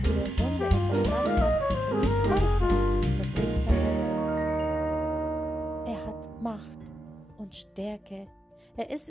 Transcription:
0.03 0.24 D#2 medium
0.03 0.22 G#3 soft
0.03 0.22 C4 soft
0.03 0.23 G4 soft
0.03 0.23 A#4 medium
0.03 kick soft
0.03 hi-hat pedal medium
0.03 ride medium
0.25 muted upright bass stroke soft
0.25 ride soft
0.37 0.69 F2 medium
0.37 0.58 D#4 medium
0.37 kick soft
0.37 hi-hat pedal medium
0.37 ride medium
0.59 0.75 G4 loud
0.70 1.03 G2 medium
0.70 0.93 F4 medium
0.70 kick soft
0.70 ride medium
0.91 1.02 G3 medium
0.91 1.02 D4 medium
0.91 1.03 F4 medium
0.91 1.02 A#4 medium
0.91 1.09 A#4 medium
0.91 snare soft
1.04 1.36 D2 medium
1.04 1.29 D5 medium
1.04 kick soft
1.04 hi-hat pedal medium
1.04 ride medium
1.24 1.35 G#3 medium
1.24 1.35 D#4 medium
1.24 1.36 F4 medium
1.24 1.36 A#4 medium
1.24 1.43 F5 medium
1.24 ride soft
1.37 1.56 A#1 medium
1.37 kick soft
1.37 ride medium
1.42 1.60 D#5 medium
1.57 1.76 C#5 medium
1.57 muted upright bass stroke soft
1.70 2.02 G#1 medium
1.70 kick soft
1.70 ride medium
1.74 1.95 C5 medium
1.90 2.02 G#3 medium
1.90 2.02 C4 soft
1.90 2.02 G4 medium
1.90 2.08 G#4 medium
1.90 2.02 A#4 medium
2.03 2.35 G1 medium
2.03 kick soft
2.03 hi-hat pedal medium
2.03 ride medium
2.07 2.26 A#4 medium
2.24 2.35 G#3 medium
2.24 2.35 D#4 medium
2.24 2.35 G4 medium
2.24 2.42 G4 medium
2.24 2.35 A#4 medium
2.24 ride soft
2.36 2.68 F1 medium
2.36 kick soft
2.36 hi-hat pedal medium
2.36 ride medium
2.41 2.59 G#4 medium
2.60 3.01 F4 medium
2.69 3.01 G1 medium
2.69 3.19 G3 medium
2.69 3.19 D4 medium
2.69 3.19 F4 medium
2.69 3.20 A#4 medium
2.69 kick soft
2.69 ride medium
3.02 3.35 C2 medium
3.02 kick soft
3.02 hi-hat pedal medium
3.02 ride medium
3.23 ride soft
3.36 3.68 A#1 medium
3.36 3.54 G#3 medium
3.36 3.54 D#4 soft
3.36 3.55 F4 medium
3.36 3.55 A#4 medium
3.36 kick soft
3.36 hi-hat pedal medium
3.36 ride medium
3.56 kick medium
3.68 7.17 D#2 medium
3.68 7.14 D#2 medium
3.68 7.18 D#3 medium
3.68 7.18 G3 medium
3.68 6.45 D#4 medium
3.68 7.19 F4 medium
3.68 7.19 C#5 medium
3.68 kick soft
3.68 crash medium
4.02 7.14 F5 soft
4.10 7.18 A#5 soft
4.18 7.22 C#6 soft
4.28 7.27 F6 soft
4.37 7.32 A#6 soft
4.47 7.37 C#7 soft
4.59 7.43 F7 soft

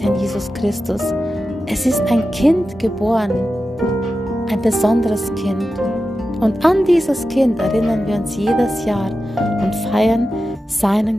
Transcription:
0.00 1.87 C2 soft
0.00 0.12 A#2 soft
0.00 0.12 A#3 soft
0.00 0.12 D#4 soft
0.00 0.12 G4 soft
0.00 0.11 D#5 medium
0.06 1.00 C5 medium
0.55 1.29 A#3 soft
0.99 1.44 D#4 soft
0.99 1.44 G4 soft
0.99 1.93 D#5 medium
1.48 1.94 G2 soft
1.91 3.79 B1 soft
1.91 3.34 D5 medium
2.40 3.16 G3 soft
2.86 3.30 F4 soft
2.86 3.31 G4 soft
3.30 3.82 B2 soft
3.30 3.81 B4 medium
3.79 5.77 C2 medium
3.79 4.75 A#4 medium
4.29 5.06 A#3 soft
4.73 5.24 D#4 soft
4.73 5.79 G4 medium
5.28 6.10 G2 soft
5.78 6.56 A#3 soft
5.78 7.16 C5 medium
6.29 7.00 G2 soft
6.74 7.14 D#4 soft
6.74 7.14 G4 soft
7.17 7.62 A#3 soft
7.59 9.35 D#2 medium
7.59 8.49 D#5 medium
8.06 8.77 A#3 soft
8.47 8.90 D#4 soft
8.47 8.90 G4 soft
8.47 9.38 G5 medium
8.95 9.40 A#2 soft
9.37 10.56 G#1 soft
9.37 10.56 F5 medium
9.85 10.56 C4 soft
10.31 10.56 D#4 soft
10.31 10.56 G4 soft

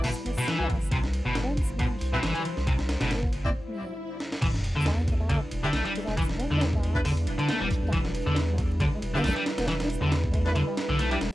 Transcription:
0.00 0.12 G1 medium
0.00 3.51 G3 medium
0.00 3.51 E4 medium
0.00 0.88 B4 medium
0.00 open hi-hat medium
0.04 0.08 B2 medium
0.16 ride soft
0.25 0.35 G1 medium
0.25 ride medium
0.38 0.47 B2 medium
0.38 ride soft
0.48 0.59 E3 loud
0.48 snare medium
0.48 ride medium
0.59 0.67 C2 loud
0.59 0.66 E3 loud
0.70 0.79 G1 loud
0.70 kick medium
0.70 ride medium
0.82 0.90 G1 loud
0.91 1.21 C2 loud
0.91 0.96 C3 medium
0.91 3.52 C5 medium
0.91 kick loud
0.91 ride medium
1.04 snare soft
1.13 ride medium
1.25 1.87 G1 medium
1.25 1.34 B2 medium
1.35 snare loud
1.35 ride medium
1.57 kick loud
1.57 ride medium
1.79 1.84 B2 medium
1.79 kick loud
1.79 ride medium
2.01 2.19 C2 medium
2.01 ride medium
2.13 2.22 B2 medium
2.13 2.19 C4 medium
2.13 2.19 E4 medium
2.13 2.19 B4 medium
2.23 2.32 G1 loud
2.23 2.34 E3 loud
2.23 snare loud
2.23 ride medium
2.35 2.41 E3 loud
2.35 ride soft
2.45 ride medium
2.57 2.97 C2 loud
2.57 snare soft
2.67 2.71 C3 medium
2.67 kick loud
2.67 ride medium
2.79 snare medium
2.89 snare loud
2.89 ride medium
3.01 3.55 G1 medium
3.01 3.10 B2 medium
3.01 snare loud
3.01 ride medium
3.11 snare loud
3.11 ride medium
3.23 kick medium
3.33 ride medium
3.45 3.50 C4 medium
3.45 3.50 E4 medium
3.45 3.50 D5 medium
3.45 kick loud
3.55 swell medium
4.20 snare medium
4.32 snare medium
4.42 4.72 E1 loud
4.42 4.46 E3 medium
4.42 11.31 G3 medium
4.42 11.31 D4 medium
4.42 11.31 E4 medium
4.42 11.31 B4 medium
4.42 kick loud
4.42 crash medium
4.42 ride medium
4.42 sub drop medium
4.54 snare medium
4.64 ride medium
4.76 5.38 E2 medium
4.76 4.85 D3 medium
4.86 snare loud
4.86 ride medium
5.08 kick medium
5.08 ride medium
5.30 5.34 D3 medium
5.30 kick loud
5.30 ride medium
5.51 5.69 E1 medium
5.51 ride medium
5.63 5.72 D3 medium
5.63 5.69 D4 medium
5.63 5.69 E4 medium
5.63 5.69 G4 medium
5.73 5.83 B1 loud
5.73 5.84 A3 loud
5.73 snare loud
5.73 ride medium
5.85 5.91 G3 loud
5.85 ride soft
5.95 ride medium
6.07 6.47 E1 loud
6.07 snare soft
6.17 6.22 E3 medium
6.17 kick loud
6.17 ride medium
6.29 snare medium
6.40 ride medium
6.51 7.28 E2 medium
6.51 6.60 D3 medium
6.61 snare loud
6.61 ride medium
6.73 kick loud
6.83 ride medium
6.95 7.00 D4 medium
6.95 7.00 E4 medium
6.95 7.01 B4 medium
6.95 kick loud
7.05 7.09 D3 medium
7.05 open hi-hat medium
7.17 ride soft
7.27 7.36 D1 medium
7.27 ride medium
7.39 7.48 D3 medium
7.39 ride soft
7.49 7.60 A3 loud
7.49 snare loud
7.49 ride medium
7.61 7.68 E1 medium
7.61 7.67 G3 loud
7.71 7.80 B1 medium
7.71 kick medium
7.71 ride medium
7.83 7.90 E2 loud
7.92 8.22 E1 loud
7.92 7.97 E3 medium
7.92 kick loud
7.92 ride medium
8.05 snare medium
8.15 ride medium
8.26 8.88 E2 medium
8.26 8.35 D3 medium
8.36 snare loud
8.36 ride medium
8.58 kick loud
8.58 ride medium
8.80 8.85 D3 medium
8.80 kick loud
8.80 ride medium
9.02 9.20 E1 medium
9.02 ride medium
9.14 9.23 D3 medium
9.14 9.19 D4 medium
9.14 9.19 E4 medium
9.14 9.19 G4 medium
9.24 9.33 B1 medium
9.24 9.35 A3 loud
9.24 snare loud
9.24 ride medium
9.36 9.42 G3 loud
9.36 ride soft
9.46 snare loud
9.46 ride medium
9.58 9.97 E1 loud
9.58 snare loud
9.58 ride medium
9.68 9.72 E3 medium
9.68 snare loud
9.68 ride medium
9.80 snare loud
9.80 ride medium
9.90 ride medium
10.01 10.63 E2 loud
10.01 10.11 D3 medium
10.12 snare loud
10.12 ride medium
10.24 kick medium
10.34 kick loud
10.34 ride medium
10.45 10.51 D4 medium
10.45 10.51 E4 medium
10.45 10.51 B4 medium
10.45 snare soft
10.56 10.60 D3 medium
10.56 ride medium
10.77 snare loud
10.77 ride medium
10.89 11.17 B1 loud
10.89 10.98 D3 medium
10.99 11.10 A3 loud
10.99 ride medium
11.11 11.17 G3 loud
11.11 11.16 D4 medium
11.11 11.16 E4 medium
11.11 11.16 G4 medium
11.11 ride soft
11.21 11.30 E1 loud
11.21 snare loud
11.21 ride medium

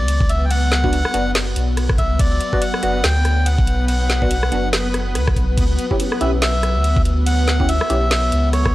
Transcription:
0.00 1.03 C#2 loud
0.00 8.75 F#3 medium
0.00 8.75 B3 medium
0.00 0.31 D5 loud
0.08 closed hi-hat medium
0.08 crash soft
0.20 kick loud
0.29 0.45 E5 loud
0.29 closed hi-hat medium
0.45 0.51 G5 medium
0.51 1.31 F#5 loud
0.51 closed hi-hat medium
0.51 crash medium
0.72 snare medium
0.72 closed hi-hat medium
0.84 0.96 B3 medium
0.84 0.96 D4 medium
0.84 0.96 F#4 medium
0.84 kick medium
0.93 closed hi-hat medium
0.93 crash soft
1.05 cross-stick medium
1.14 1.55 F#1 medium
1.14 1.29 B3 medium
1.14 1.29 D4 medium
1.14 1.29 F#4 loud
1.14 closed hi-hat medium
1.35 snare loud
1.35 closed hi-hat medium
1.35 crash medium
1.56 2.12 B1 medium
1.56 closed hi-hat medium
1.77 cross-stick medium
1.77 closed hi-hat medium
1.77 crash soft
1.90 kick loud
1.90 cross-stick medium
1.98 2.20 E5 loud
1.98 kick medium
1.98 closed hi-hat medium
2.11 2.39 C#2 medium
2.19 2.63 D5 loud
2.19 kick loud
2.19 closed hi-hat medium
2.19 crash medium
2.41 closed hi-hat medium
2.53 2.65 B3 medium
2.53 2.65 D4 medium
2.53 2.65 F#4 medium
2.53 kick medium
2.61 3.05 F#5 loud
2.61 closed hi-hat medium
2.61 crash soft
2.74 cross-stick medium
2.83 3.03 F#1 medium
2.83 2.98 B3 medium
2.83 2.98 D4 medium
2.83 2.98 F#4 loud
2.83 closed hi-hat medium
3.03 3.57 D2 loud
3.03 3.47 G5 loud
3.03 snare loud
3.03 closed hi-hat medium
3.03 crash medium
3.25 cross-stick medium
3.25 closed hi-hat medium
3.46 3.85 F#5 loud
3.46 closed hi-hat medium
3.46 crash soft
3.59 4.51 B1 loud
3.59 kick loud
3.67 closed hi-hat medium
3.88 4.69 F#5 loud
3.88 closed hi-hat medium
3.88 crash medium
4.10 snare medium
4.10 closed hi-hat medium
4.22 4.34 B3 medium
4.22 4.34 D4 medium
4.22 4.34 F#4 medium
4.22 kick medium
4.31 closed hi-hat medium
4.31 crash soft
4.43 cross-stick medium
4.52 5.17 F#1 medium
4.52 4.67 B3 medium
4.52 4.67 D4 medium
4.52 4.67 F#4 loud
4.52 closed hi-hat medium
4.73 snare loud
4.73 closed hi-hat medium
4.73 crash medium
4.94 cross-stick medium
4.94 closed hi-hat medium
5.15 5.35 D2 medium
5.15 cross-stick medium
5.15 closed hi-hat medium
5.15 crash soft
5.28 kick loud
5.28 cross-stick medium
5.36 5.56 B1 medium
5.36 kick medium
5.36 closed hi-hat medium
5.57 5.77 C#2 loud
5.57 kick loud
5.57 closed hi-hat medium
5.57 crash medium
5.79 closed hi-hat medium
5.91 6.03 C#4 medium
5.91 6.03 E4 medium
5.91 6.03 G4 medium
5.91 kick medium
6.00 closed hi-hat medium
6.00 crash soft
6.12 cross-stick medium
6.21 6.77 B1 medium
6.21 6.36 C#4 medium
6.21 6.36 E4 medium
6.21 6.36 G4 loud
6.21 6.30 E5 loud
6.21 closed hi-hat medium
6.42 7.01 E5 loud
6.42 snare loud
6.42 closed hi-hat medium
6.42 crash medium
6.63 cross-stick medium
6.63 closed hi-hat medium
6.75 7.79 D2 loud
6.84 closed hi-hat medium
6.84 crash soft
6.97 kick loud
7.05 closed hi-hat soft
7.26 7.70 F#5 loud
7.26 closed hi-hat medium
7.26 crash medium
7.48 snare medium
7.48 closed hi-hat medium
7.60 7.72 C#4 medium
7.60 7.72 E4 medium
7.60 7.72 G4 medium
7.60 kick medium
7.69 8.49 E5 loud
7.69 closed hi-hat medium
7.69 crash soft
7.81 cross-stick medium
7.90 8.31 B1 medium
7.90 8.05 C#4 medium
7.90 8.05 E4 medium
7.90 8.05 G4 loud
7.90 closed hi-hat medium
8.11 snare loud
8.11 closed hi-hat medium
8.11 crash medium
8.32 8.75 C#2 medium
8.32 closed hi-hat medium
8.53 8.75 C#5 loud
8.53 cross-stick medium
8.53 closed hi-hat medium
8.53 crash soft
8.65 kick loud
8.65 cross-stick medium

